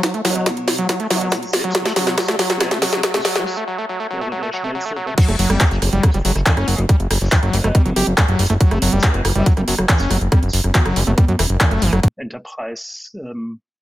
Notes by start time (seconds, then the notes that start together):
0.03 F#3, kick, snare, closed hi-hat
0.14 A3, closed hi-hat
0.25 F#3, snare, open hi-hat
0.36 F#3, closed hi-hat
0.46 F#3, kick, snare, closed hi-hat
0.57 closed hi-hat
0.68 snare, open hi-hat
0.78 F#3, closed hi-hat
0.89 kick, snare, closed hi-hat
1.00 A3, closed hi-hat
1.10 F#3, snare, open hi-hat
1.21 F#3, closed hi-hat
1.32 F#3, kick, snare, closed hi-hat
1.43 closed hi-hat
1.53 snare, open hi-hat
1.64 F#3, closed hi-hat
1.75 kick, snare, closed hi-hat
1.85 A3, snare, closed hi-hat
1.96 F#3, snare, open hi-hat
2.07 F#3, snare, closed hi-hat
2.18 F#3, kick, snare, closed hi-hat
2.28 A3, snare, closed hi-hat
2.39 F#3, snare, open hi-hat
2.50 F#3, snare, closed hi-hat
2.60 F#3, kick, snare, closed hi-hat
2.71 A3, snare, closed hi-hat
2.82 F#3, snare, open hi-hat
2.93 F#3, snare, closed hi-hat
3.03 kick, snare, closed hi-hat
3.14 A3, snare, closed hi-hat
3.25 F#3, snare, open hi-hat
3.35 F#3, snare, closed hi-hat
3.46 F#3
3.57 A3
3.68 F#3
3.78 A3
3.89 F#3
4.00 A3
4.11 F#3
4.21 A3
4.32 F#3
4.43 A3
4.53 F#3
4.64 A3
4.75 F#3
4.86 A3
4.96 F#3
5.07 A3
5.18 F#3, kick, closed hi-hat, crash
5.28 F#1 A3, cross-stick, closed hi-hat
5.39 F#1 F#3, open hi-hat
5.50 F#1 G3, cross-stick, closed hi-hat
5.61 F#3, kick, clap, closed hi-hat
5.71 F#1, closed hi-hat
5.82 F#1, cross-stick, open hi-hat
5.93 F#1 G3, closed hi-hat
6.03 F#3, kick, cross-stick, closed hi-hat
6.14 F#1 G3, closed hi-hat
6.25 F#1 F#3, open hi-hat
6.36 F#1, cross-stick, closed hi-hat
6.46 E3, kick, clap, closed hi-hat
6.57 F#1 C#4, cross-stick, closed hi-hat
6.68 F#1 F#3, open hi-hat
6.78 F#1, closed hi-hat
6.89 G3, kick, cross-stick, closed hi-hat
7.00 F#1, closed hi-hat
7.11 F#1, cross-stick, open hi-hat
7.21 F#1, closed hi-hat
7.32 E3, kick, clap, closed hi-hat
7.43 F#1 F#3, cross-stick, closed hi-hat
7.53 F#1 G3, open hi-hat
7.64 F#1 A3, cross-stick, closed hi-hat
7.75 G3, kick, closed hi-hat
7.86 F#1 F#3, closed hi-hat
7.96 F#1 G4, cross-stick, open hi-hat
8.07 F#1, closed hi-hat
8.18 G3, kick, cross-stick, clap, closed hi-hat
8.28 F#1 F#3, closed hi-hat
8.39 F#1 G3, open hi-hat
8.50 F#1 A3, cross-stick, closed hi-hat
8.61 F#3, kick, closed hi-hat
8.71 F#1 A3, cross-stick, closed hi-hat
8.82 F#1 F#3, open hi-hat
8.93 F#1 G3
9.03 F#3, kick, cross-stick, clap, closed hi-hat
9.14 F#1, closed hi-hat
9.25 F#1, cross-stick, open hi-hat
9.36 F#1 G3, closed hi-hat
9.46 F#3, kick, closed hi-hat
9.57 F#1 G3, cross-stick, closed hi-hat
9.68 F#1 F#3, open hi-hat
9.78 F#1, cross-stick
9.89 E3, kick, clap, closed hi-hat
10.00 F#1 C#4, closed hi-hat
10.11 F#1 F#3, cross-stick, open hi-hat
10.21 F#1, closed hi-hat
10.32 G3, kick, cross-stick, closed hi-hat
10.43 F#1, closed hi-hat
10.53 F#1, open hi-hat
10.64 F#1, cross-stick, closed hi-hat
10.75 E3, kick, clap, closed hi-hat
10.86 F#1 F#3, cross-stick, closed hi-hat
10.96 F#1 G3, open hi-hat
11.07 F#1 A3, closed hi-hat
11.18 G3, kick, cross-stick, closed hi-hat
11.28 F#2 F#3, closed hi-hat
11.39 E1 E3, cross-stick, open hi-hat
11.50 F#1
11.61 E3, kick, clap, closed hi-hat
11.71 F#1 A3, cross-stick, closed hi-hat
11.82 G1 E3, open hi-hat
11.93 F#1 F#3, cross-stick, closed hi-hat
12.03 F#3, kick, closed hi-hat